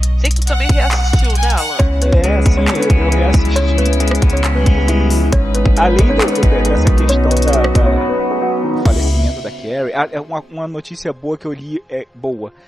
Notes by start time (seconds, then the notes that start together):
Already playing: B1
0.03 closed hi-hat
0.25 closed hi-hat
0.31 closed hi-hat
0.36 closed hi-hat
0.42 closed hi-hat
0.47 F#5, closed hi-hat
0.69 B1, kick, closed hi-hat
0.91 clap, closed hi-hat
1.13 B1, kick, closed hi-hat
1.19 closed hi-hat
1.24 closed hi-hat
1.30 closed hi-hat
1.35 G#5, closed hi-hat
1.43 closed hi-hat
1.50 closed hi-hat
1.57 F#5, open hi-hat
1.79 C#2 C#3 B3 C#4 E4 C#5, kick, closed hi-hat
2.02 B3 B4, closed hi-hat
2.13 C#2, kick
2.24 G#3 G#4 G#5, closed hi-hat
2.46 C#2 B3, kick, closed hi-hat
2.57 C#4 C#5
2.68 C#4, clap, closed hi-hat
2.75 closed hi-hat
2.79 B3 B4, closed hi-hat
2.90 C#2 B3, kick, closed hi-hat
3.01 G#4 G#5
3.12 G#3 G#4 G#5, closed hi-hat
3.34 C#2 E3, kick, closed hi-hat
3.45 closed hi-hat
3.56 C#3 C#4 C#5, closed hi-hat
3.78 B3 B4, closed hi-hat
3.86 closed hi-hat
3.93 closed hi-hat
4.00 G#3 G#4 G#5, closed hi-hat
4.08 cross-stick, closed hi-hat
4.15 closed hi-hat
4.22 C#2 B3, kick, closed hi-hat
4.30 C#5, closed hi-hat
4.34 C#4, closed hi-hat
4.44 C#4, clap, closed hi-hat
4.55 B3 B4
4.66 C#2 B3, kick, closed hi-hat
4.77 G#4 G#5
4.88 G#3 E4 E5, closed hi-hat
5.10 E3, open hi-hat
5.32 G#1 G#2 G#3 C#4 D#4 B4 C#5, kick, closed hi-hat
5.54 B3 B4, closed hi-hat
5.65 G#1, kick
5.77 D#3 G#4 G#5, closed hi-hat
5.99 G#1 G#3, kick, closed hi-hat
6.09 C#4 C#5
6.21 B3, clap, closed hi-hat
6.28 closed hi-hat
6.32 B3 B4, closed hi-hat
6.43 G#1 G#3, kick, closed hi-hat
6.54 G#4 G#5
6.65 D#3 G#4 G#5, closed hi-hat
6.76 D#2
6.87 B1 B2, kick, closed hi-hat
6.98 closed hi-hat
7.09 B2 B3 C#4 F#4 C#5, closed hi-hat
7.31 B3 B4, closed hi-hat
7.37 closed hi-hat
7.42 closed hi-hat
7.48 closed hi-hat
7.53 F#3 G#4 G#5, closed hi-hat
7.64 cross-stick
7.75 B1 B3, kick, closed hi-hat
7.86 C#4 C#5
7.97 B4
8.09 B3 B4
8.19 B3
8.31 G#4 G#5
8.41 F#3 F#4 F#5
8.63 D#3
8.85 C#2 C#3 E3 G#3 B3 E4 E5, kick, crash